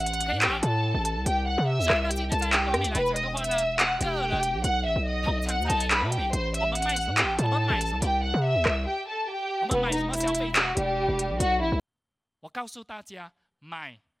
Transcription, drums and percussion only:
0.06 closed hi-hat
0.13 closed hi-hat
0.20 closed hi-hat
0.42 clap, closed hi-hat
0.63 closed hi-hat
1.05 closed hi-hat
1.26 closed hi-hat
1.89 cross-stick, clap
2.11 closed hi-hat
2.32 closed hi-hat
2.42 closed hi-hat
2.53 clap, closed hi-hat
2.74 cross-stick, closed hi-hat
2.84 closed hi-hat
2.95 closed hi-hat
3.16 closed hi-hat
3.37 closed hi-hat
3.44 closed hi-hat
3.51 closed hi-hat
3.58 closed hi-hat
3.79 clap, closed hi-hat
4.01 closed hi-hat
4.43 closed hi-hat
4.64 closed hi-hat
5.49 closed hi-hat
5.70 closed hi-hat
5.80 closed hi-hat
5.91 clap, closed hi-hat
6.12 closed hi-hat
6.33 closed hi-hat
6.54 closed hi-hat
6.75 closed hi-hat
6.82 closed hi-hat
6.89 closed hi-hat
6.96 closed hi-hat
7.18 clap, closed hi-hat
7.39 closed hi-hat
7.81 closed hi-hat
8.02 closed hi-hat
8.66 cross-stick, clap
9.71 closed hi-hat
9.92 closed hi-hat
10.13 closed hi-hat
10.20 closed hi-hat
10.28 closed hi-hat
10.35 closed hi-hat
10.56 clap, closed hi-hat
10.77 closed hi-hat
11.19 closed hi-hat
11.40 closed hi-hat

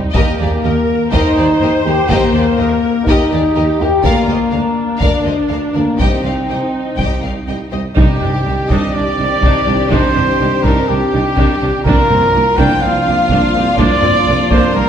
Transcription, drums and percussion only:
0.15 taiko
1.12 taiko
2.09 taiko
3.07 taiko
4.03 taiko
5.01 taiko
6.00 taiko
6.98 taiko
7.97 taiko
8.21 taiko low-mid
8.70 taiko
9.43 taiko
9.91 taiko
10.16 taiko low-mid
10.64 taiko
11.37 taiko
11.86 taiko
12.10 taiko low-mid
12.58 taiko
13.30 taiko
13.78 taiko
14.03 taiko low-mid
14.51 taiko

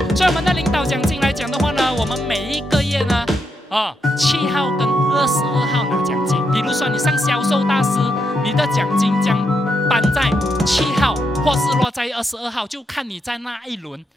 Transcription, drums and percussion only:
0.00 cross-stick
0.10 kick, cross-stick, closed hi-hat
0.16 closed hi-hat
0.22 closed hi-hat
0.29 snare, closed hi-hat
0.47 kick, closed hi-hat
0.66 kick, closed hi-hat
0.85 closed hi-hat
1.04 kick, closed hi-hat
1.22 kick, closed hi-hat
1.41 closed hi-hat
1.47 closed hi-hat
1.54 closed hi-hat
1.60 kick, closed hi-hat
1.79 snare, closed hi-hat
1.97 closed hi-hat
2.02 closed hi-hat
2.07 closed hi-hat
2.11 closed hi-hat
2.16 closed hi-hat
2.35 closed hi-hat
2.54 closed hi-hat
2.72 kick, open hi-hat
2.91 closed hi-hat
3.00 cross-stick
3.10 kick, cross-stick, closed hi-hat
3.29 kick, snare
10.04 kick, closed hi-hat
10.22 closed hi-hat
10.32 kick
10.41 closed hi-hat
10.46 closed hi-hat
10.50 closed hi-hat
10.55 closed hi-hat
10.60 kick, closed hi-hat
10.79 snare, closed hi-hat
10.97 kick, closed hi-hat
11.16 closed hi-hat
11.35 closed hi-hat
11.54 closed hi-hat
11.72 closed hi-hat
11.82 kick

